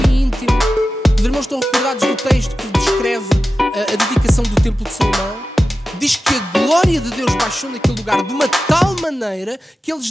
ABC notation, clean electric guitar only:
X:1
M:4/4
L:1/16
Q:"Swing 16ths" 1/4=106
K:D
V:1 name="Clean electric guitar"
z3 [DFGB] z8 z2 [DFGc] z | z3 [DFGB] z4 z [DFGB] z6 | z3 [DFGB] z8 z2 [DFGc] z | z3 [DFGB] z4 z [DFGB] z6 |]